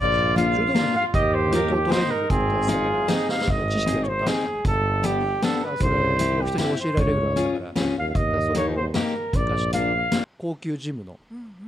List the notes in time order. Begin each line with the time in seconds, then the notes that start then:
0.00 A#1 F4 D5
0.36 A#3 D4 F4 F5, closed hi-hat
0.74 A#3 D4 F4, snare, closed hi-hat
0.96 F5
1.14 D#2 G4 D#5, kick, closed hi-hat
1.34 C5
1.52 A#3 D#4 G4 A#4, closed hi-hat
1.73 G4
1.90 A#3 D#4 G4 C5, snare, closed hi-hat
2.11 A#4
2.30 G#1 C4 G#4, kick, closed hi-hat
2.68 C4 D#4 F4 G#4, closed hi-hat
3.08 C4 D#4 G#4, snare, closed hi-hat
3.29 F5, snare
3.41 snare
3.47 G#1 D#5, kick, closed hi-hat
3.86 C4 D#4 G#4, closed hi-hat
4.03 C#5
4.08 C5
4.26 C4 D#4 G#4, snare, closed hi-hat
4.65 G1 A4, kick, closed hi-hat
5.03 B3 D4 G4, closed hi-hat
5.42 B3 D4 G4 A4, snare, closed hi-hat
5.64 B4
5.80 C2 C5, kick, closed hi-hat
6.19 C4 E4 G4, closed hi-hat
6.41 G4
6.58 C4 E4 G4, snare, closed hi-hat
6.80 C5
6.97 C#2 C#5, kick, closed hi-hat
7.36 C#4 F4 G#4, closed hi-hat
7.75 C#2 C#4 F4 G#4, snare, closed hi-hat
7.97 D#2 F5
8.08 F5
8.15 D#2 D#5, kick, closed hi-hat
8.55 A#3 D#4 G4 C#5, closed hi-hat
8.76 C5
8.94 A#3 D#4 G4 A#4, snare, closed hi-hat
9.33 A#1 D5, kick, closed hi-hat
9.73 A#3 D4 F4 F5, closed hi-hat
10.12 A#3 D4 F4, snare, closed hi-hat